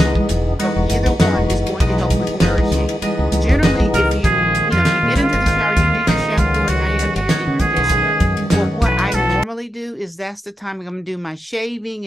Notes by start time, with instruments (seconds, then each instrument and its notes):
0.00 fretless electric bass C#2, tonewheel organ E3 G#3 B3 D#4 G#4
0.15 kick, high conga
0.29 fretless electric bass E1, hi-hat pedal, ride, low conga
0.59 tonewheel organ E3 G#3 B3 D#4 F#4, ride, high conga
0.76 fretless electric bass E1
0.90 fretless electric bass F#1, hi-hat pedal, ride
1.06 kick, snare, ride
1.20 fretless electric bass F#2, tonewheel organ E3 G#3 B3 D#4 F#4, snare, ride
1.37 fretless electric bass E1, high conga
1.50 fretless electric bass F#1, hi-hat pedal, ride, low conga
1.67 ride
1.80 fretless electric bass B1, tonewheel organ E3 G#3 B3 D#4 G#4, kick, ride
1.97 snare
2.10 kick, hi-hat pedal, ride, high conga, low conga
2.27 muted fretless electric bass stroke, ride
2.40 fretless electric bass F#1, tonewheel organ E3 G#3 B3 D#4 G#4, snare, ride
2.58 kick, high conga
2.71 fretless electric bass C#2, snare, hi-hat pedal, ride, low conga
2.89 ride
3.02 tonewheel organ E3 G#3 B3 D#4 G#4, muted fretless electric bass stroke, ride, high conga
3.19 fretless electric bass C#2
3.32 fretless electric bass C#2, hi-hat pedal, ride, high conga
3.49 fretless electric bass F#1, kick, snare
3.63 tonewheel organ E3 G#3 B3 D#4 G#4, snare, ride
3.80 kick, high conga
3.93 fretless electric bass C#2, muted trumpet A#4, hi-hat pedal, ride, low conga
4.11 ride
4.24 fretless electric bass A#1, tonewheel organ D#3 G#3 A#3 C4 F4, muted trumpet G#4, kick, hi-hat pedal, ride
4.55 hi-hat pedal, ride, low conga
4.71 fretless electric bass F2, muted trumpet F4, snare, ride
4.84 tonewheel organ D#3 G#3 A#3 C4 F4, snare, hi-hat pedal, ride
5.03 fretless electric bass A#2
5.15 muted trumpet F4, kick, hi-hat pedal, ride, high conga, low conga
5.33 fretless electric bass G#1, ride
5.46 tonewheel organ D#3 G#3 A#3 C4 F4, kick, hi-hat pedal, ride
5.77 fretless electric bass D#2, kick, snare, hi-hat pedal, ride
5.93 high conga
6.07 fretless electric bass A#1, tonewheel organ D#3 G#3 A#3 C4 F4, muted trumpet D#4, snare, hi-hat pedal, ride
6.37 fretless electric bass C#2, tonewheel organ D#3 F#3 G#3 B3 C#4, muted trumpet F4, kick, hi-hat pedal, ride, low conga
6.54 ride
6.68 fretless electric bass C#2, muted trumpet F#4, hi-hat pedal, ride
6.99 hi-hat pedal, ride, low conga
7.16 fretless electric bass G#1, muted trumpet F#4, ride
7.29 tonewheel organ D#3 G#3 B3 C#4 F#4, snare, hi-hat pedal, ride
7.47 fretless electric bass C#3
7.59 muted trumpet G#4, kick, hi-hat pedal, ride, high conga, low conga
7.76 fretless electric bass B1, ride
7.89 tonewheel organ D#3 G#3 B3 C#4 G#4, kick, hi-hat pedal, ride
8.20 fretless electric bass F#2, kick, hi-hat pedal, ride
8.37 ride, high conga
8.50 fretless electric bass F#2, tonewheel organ D#3 G#3 B3 C#4 F#4, snare, hi-hat pedal, ride
8.82 fretless electric bass B1, tonewheel organ E3 A3 B3 C#4 F#4, muted trumpet B4, kick, hi-hat pedal, ride, low conga
8.99 ride
9.07 muted trumpet B4
9.12 fretless electric bass B1, muted trumpet A4, hi-hat pedal, ride
9.29 snare